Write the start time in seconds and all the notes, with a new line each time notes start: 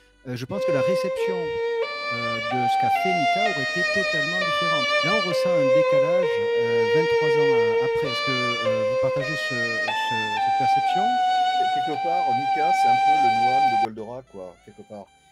0.54 C5
1.20 A#4
1.82 D5
2.51 G5
2.96 F5
3.46 D#5
4.41 D5
5.31 C5
6.23 A#4
8.07 D5
8.65 C5
9.23 D#5
9.88 A5
10.37 G5
10.88 F#5
11.95 G5